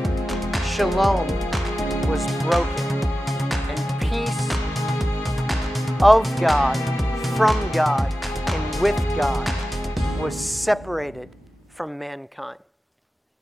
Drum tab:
HH |xxxxx-xxxxxxxxxx|xxoxx-oxx-oxxxox|xxoxx-oox-oxxxox|xxoxx-oxx-oxxxox|
CP |--x-x-------xx--|----x-------x---|----x-------xx--|----x-------x---|
FT |----------------|----------------|----------------|----------------|
BD |o---o---o-o-o---|o---o---o---o---|o---o---o-o-o---|o---o---o---o---|

HH |xxoxx-ooxxoxxxox|o---------------|
CP |--x-x-------xx--|----------------|
FT |----------------|o---------------|
BD |o---o---o-o-o---|o---------------|